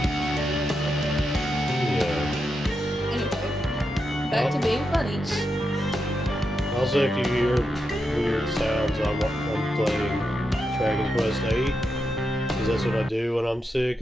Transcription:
<<
  \new Staff \with { instrumentName = "Lead electric guitar" } { \time 4/4 \key g \minor \tempo 4 = 92 fis''8 d''4. fis''4. r8 | bes'8. c''16 d''8. f''16 fis''4. r8 | bes'8. c''8. d''2 r8 | a'8. c''16 d''8. f''16 f''4. r8 |
g''8. ees''16 c''8 c''8 c''4. r8 | }
  \new Staff \with { instrumentName = "Distorted electric guitar" } { \time 4/4 \key g \minor <d a d' fis'>8 <d a d' fis'>16 <a d' fis'>16 <d a d' fis'>16 <a d' fis'>16 <d a d' fis'>16 <a d' fis'>8 <a d' fis'>16 <d a d' fis'>16 <a d' fis'>16 <d a d' fis'>8 <d a d' fis'>8 | r1 | r1 | r1 |
r1 | }
  \new Staff \with { instrumentName = "Clean electric guitar" } { \clef bass \time 4/4 \key g \minor r1 | g,8 g8 d8 bes8 d8 fis8 a8 g,8 | g,8 g8 d8 bes8 d8 g8 bes8 d8 | d8 f8 d8 a8 d8 f8 a8 d'8 |
c8 g8 c8 c'8 c8 g8 c'8 ees'8 | }
  \new Staff \with { instrumentName = "Picked electric bass" } { \clef bass \time 4/4 \key g \minor d,4 d,8 d,8 d,8 c8 d,8 d,8 | g,,8 g,,8 g,,8 c,8 d,8 d8 fis,,8 g,,8 | g,,8 g,,8 g,,8 g,,8 g,,8 g,8 c,8 d,8 | d,8 d,8 d,8 d,8 d,8 d8 d,8 b,,8 |
c,8 c,8 c,8 c,8 c,8 c8 c,8 c,8 | }
  \new DrumStaff \with { instrumentName = "Drums" } \drummode { \time 4/4 <cymc bd>8 cymc8 <cymc sn>8 cymc16 bd16 <cymc bd>8 cymc8 <cymc sn>8 cymc8 | <cymc bd>8. sn16 <hho sn>8 bd16 bd16 <hho bd>4 <hho sn>8 bd8 | hho4 <hho sn>8 bd16 bd16 <hho bd>4 <hho sn>8 bd16 sn16 | hho4 <hho sn>8 bd16 bd16 <hho bd>4 <hho sn>4 |
<hho bd>4 <hho sn>8 bd16 bd16 <hho bd>4 <hho sn>4 | }
>>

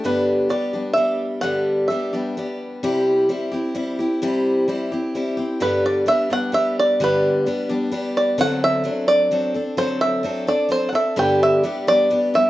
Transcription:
<<
  \new Staff \with { instrumentName = "Five-string banjo" } { \time 3/4 \key g \major \tempo 4 = 130 b'4 d''4 e''4 | fis''4 e''4. r8 | r2. | r2. |
b'8 d''8 e''8 fis''8 e''8 d''8 | b'2 r8 d''8 | fis''8 e''4 d''4. | c''8 e''4 d''8 c''16. fis''32 e''8 |
g''8 e''4 d''4 e''8 | }
  \new Staff \with { instrumentName = "Steel-string acoustic guitar" } { \time 3/4 \key g \major <g, d g b d' g'>4 <g b d' g'>8 <g b d' g'>8 <g b d' g'>4 | <g, d g b d' g'>4 <g b d' g'>8 <g b d' g'>8 <g b d' g'>4 | <c g c' e' g'>4 <g c' e' g'>8 <c' e' g'>8 <g c' e' g'>8 <c' e' g'>8 | <c g c' e' g'>4 <g c' e' g'>8 <c' e' g'>8 <g c' e' g'>8 <c' e' g'>8 |
<g, d g b d' g'>4 <g b d' g'>8 <g b d' g'>8 <g b d' g'>4 | <g, d g b d' g'>4 <g b d' g'>8 <g b d' g'>8 <g b d' g'>4 | <d fis c' d' a'>4 <fis c' d' a'>4 <fis c' d' a'>8 <c' d' a'>8 | <d fis c' d' a'>4 <fis c' d' a'>8 <c' d' a'>8 <fis c' d' a'>8 <c' d' a'>8 |
<g, d g b d' g'>4 <g b d' g'>8 <g b d' g'>8 <g b d' g'>8 <g b d' g'>8 | }
>>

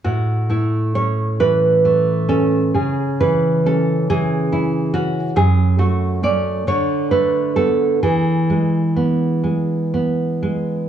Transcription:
\new Staff \with { instrumentName = "Nylon-string guitar" } { \time 6/8 \key a \major \tempo 4. = 44 << { fis'8 e'8 cis''8 b'4 a'8 | gis'8 b'8 a'8 gis'4 fis'8 | gis'8 fis'8 d''8 cis''8 b'8 a'8 | gis'4. r4. | } \\ { a,8 a8 cis'8 e8 a8 cis'8 | cis8 e8 cis'8 e8 e'8 cis'8 | fis,8 a8 <a cis'>8 d8 a8 <a b>8 | e8 gis8 b8 gis8 b8 gis8 | } >> }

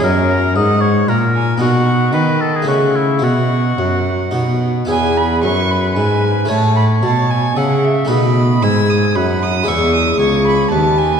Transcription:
<<
  \new Staff \with { instrumentName = "Violin" } { \time 3/4 \key e \major \tempo 4 = 113 cis''8 ais''8 fis''4 ais''8 gis''8 | fis''4 dis''4 e''4 | fis''2~ fis''8 r8 | gis''8 b''8 cis'''8 b''8 gis''4 |
a''8 b''8 a''8 gis''8 fis''8 e''8 | b''4 e'''8 dis'''8 b''8 dis'''8 | cis'''8 dis'''8 cis'''8 b''8 a''8 gis''8 | }
  \new Staff \with { instrumentName = "Oboe" } { \time 3/4 \key e \major ais'4 dis''8 cis''8 ais'4 | fis'4 b'8 a'16 gis'16 fis'8 e'8 | fis'2 r4 | b'2. |
cis''2 e''4 | dis''4 gis''4 fis''4 | e''4 cis''4 b'4 | }
  \new Staff \with { instrumentName = "Harpsichord" } { \time 3/4 \key e \major <cis' e'>2. | <b dis'>2 <a e'>4 | e'2 <dis' fis'>4 | <b e' gis'>2. |
<a e' cis''>2. | <a dis' b'>2. | <gis e' b'>2. | }
  \new Staff \with { instrumentName = "Harpsichord" } { \clef bass \time 3/4 \key e \major fis,4 gis,4 ais,4 | b,4 dis4 cis4 | b,4 fis,4 b,4 | e,4 fis,4 gis,4 |
a,4 b,4 cis4 | b,4 gis,4 fis,4 | e,4 cis,4 dis,4 | }
  \new Staff \with { instrumentName = "Cello" } { \clef bass \time 3/4 \key e \major fis,4 gis,4 ais,4 | b,4 dis4 cis4 | b,4 fis,4 b,4 | e,4 fis,4 gis,4 |
a,4 b,4 cis4 | b,4 gis,4 fis,4 | e,4 cis,4 dis,4 | }
>>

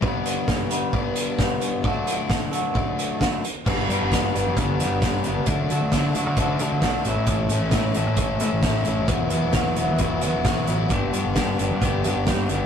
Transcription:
<<
  \new Staff \with { instrumentName = "Clean electric guitar" } { \time 4/4 \key g \lydian \tempo 4 = 132 <g b d' b'>4. <g b d' b'>4. <g b d' b'>4 | <d d' fis' a'>4. <d d' fis' a'>4. <d d' fis' a'>8 r8 | <g b d' b'>8 <g b d' b'>8 <g b d' b'>8 <g b d' b'>8 <g b d' b'>8 <g b d' b'>8 <g b d' b'>8 <g b d' b'>8 | <d d' fis' a'>8 <d d' fis' a'>8 <d d' fis' a'>8 <d d' fis' a'>8 <d d' fis' a'>8 <d d' fis' a'>8 <d d' fis' a'>8 <a, a cis' e' a'>8 |
<a, a cis' e' a'>8 <a, a cis' e' a'>8 <a, a cis' e' a'>8 <a, a cis' e' a'>8 <a, a cis' e' a'>8 <a, a cis' e' a'>8 <a, a cis' e' a'>8 <a, a cis' e' a'>8 | <e, e fis b e' fis'>8 <e, e fis b e' fis'>8 <e, e fis b e' fis'>8 <e, e fis b e' fis'>8 <e, e fis b e' fis'>8 <e, e fis b e' fis'>8 <e, e fis b e' fis'>8 <e, e fis b e' fis'>8 | <g, d g b d' g'>8 <g, d g b d' g'>8 <g, d g b d' g'>8 <g, d g b d' g'>8 <g, d g b d' g'>8 <g, d g b d' g'>8 <g, d g b d' g'>8 <g, d g b d' g'>8 | }
  \new Staff \with { instrumentName = "Overdriven electric guitar" } { \clef bass \time 4/4 \key g \lydian <g, d g b d'>2 <g, d g b d'>2 | <d fis a d'>2 <d fis a d'>4. r8 | <g, d g b d'>8 <g, d g b d'>8 <g, d g b d'>8 <g, d g b d'>8 <g, d g b d'>8 <g, d g b d'>8 <g, d g b d'>8 <g, d g b d'>8 | <d fis a d'>8 <d fis a d'>8 <d fis a d'>8 <d fis a d'>8 <d fis a d'>8 <d fis a d'>8 <d fis a d'>8 <a, e a cis' e'>8 |
<a, e a cis' e'>8 <a, e a cis' e'>8 <a, e a cis' e'>8 <a, e a cis' e'>8 <a, e a cis' e'>8 <a, e a cis' e'>8 <a, e a cis' e'>8 <a, e a cis' e'>8 | <e fis b e'>8 <e fis b e'>8 <e fis b e'>8 <e fis b e'>8 <e fis b e'>8 <e fis b e'>8 <e fis b e'>8 <e fis b e'>8 | <g, d g b d'>8 <g, d g b d'>8 <g, d g b d'>8 <g, d g b d'>8 <g, d g b d'>8 <g, d g b d'>8 <g, d g b d'>8 <g, d g b d'>8 | }
  \new Staff \with { instrumentName = "Picked electric bass" } { \clef bass \time 4/4 \key g \lydian r1 | r1 | g,,8 g,16 g,,16 g,8 g,,16 g,16 g,,8 g,16 g,,16 g,8 g,,16 cis,16 | d,8 d16 d,16 d8 d,16 d16 d,8 d16 d,16 b,,8 a,,16 a,16 |
a,,8 a,16 a,,16 a,8 a,,16 a,16 a,,8 a,16 a,,16 a,8 a,,16 f,,16 | e,,8 e,16 e,,16 e,8 e,,16 e,16 e,,8 e,16 e,,16 b,,8 a,,8 | g,,8 g,16 g,,16 g,8 g,,16 g,16 g,,8 g,16 g,,16 g,8 g,,16 cis,16 | }
  \new DrumStaff \with { instrumentName = "Drums" } \drummode { \time 4/4 bd8 hh8 <bd sn>8 hh8 bd8 hh8 <bd sn>8 hh8 | bd8 hh8 <bd sn>8 hh8 bd8 hh8 <bd sn>8 hh8 | <cymc bd>8 hh8 <hh bd sn>8 hh8 <hh bd>8 hh8 <hh bd sn>8 hh8 | <hh bd>8 hh8 <hh bd sn>8 hh8 <hh bd>8 hh8 <hh bd sn>8 hh8 |
<hh bd>8 hh8 <hh bd sn>8 hh8 <hh bd>8 hh8 <hh bd sn>8 hh8 | <hh bd>8 hh8 <hh bd sn>8 hh8 <hh bd>8 hh8 <hh bd sn>8 hh8 | <hh bd>8 hh8 <hh bd sn>8 hh8 <hh bd>8 hh8 <hh bd sn>8 hh8 | }
>>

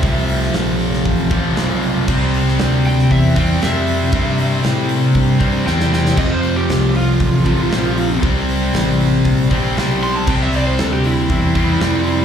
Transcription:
<<
  \new Staff \with { instrumentName = "Electric slide guitar" } { \time 4/4 \key c \mixolydian \tempo 4 = 117 e''4 r2. | r4. g''8 e''8 g''8 e''4~ | e''4 r2 g''8 g''8 | ees''16 c''8 g'8. f'2~ f'8 |
r2. r8 c'''16 a''16 | g''16 e''16 d''16 c''16 a'16 g'16 e'8 e'2 | }
  \new Staff \with { instrumentName = "Distorted electric guitar" } { \clef bass \time 4/4 \key c \mixolydian <f, c f>2~ <f, c f>8 <f, c f>8 <f, c f>4 | <c g c'>2~ <c g c'>8 <c g c'>8 <c g c'>4 | <c g c'>2~ <c g c'>8 <c g c'>8 <c g c'>4 | <f, c f>2~ <f, c f>8 <f, c f>8 <f, c f>4 |
<c g c'>2~ <c g c'>8 <c g c'>8 <c g c'>4 | <c g c'>2~ <c g c'>8 <c g c'>8 <c g c'>4 | }
  \new Staff \with { instrumentName = "Fingered electric bass" } { \clef bass \time 4/4 \key c \mixolydian c,4 bes,,4 a,,4 b,,4 | c,4 d,4 e,4 f,4 | g,4 a,4 g,4 e,4 | f,4 c,4 a,,4 bes,,4 |
c,4 a,,4 bes,,4 b,,4 | c,4 d,4 e,4 f,4 | }
  \new DrumStaff \with { instrumentName = "Drums" } \drummode { \time 4/4 <hho bd>8 hho16 sn16 <hho sn>8 hho16 sn16 <hho bd>8 <hho bd>8 <hho sn>8 hho8 | <cymc bd>8 hho16 sn16 <hho sn>8 hho16 sn16 <hho bd>8 <hho bd>8 <hho sn>8 hho8 | <hho bd>8 hho8 <hho sn>8 hho8 <hho bd>8 <hho bd>8 sn16 sn16 sn16 sn16 | <cymc bd>8 hho8 <hho sn>8 hho8 <hho bd>8 <hho bd>8 <hho sn>8 hho8 |
<hho bd>8 hho8 <hho sn>8 hho8 <hho bd>8 <hho bd>8 <hho sn>8 hho8 | <cymc bd>8 hho8 <hho sn>8 hho8 <hho bd>8 <hho bd>8 <hho sn>8 hho8 | }
>>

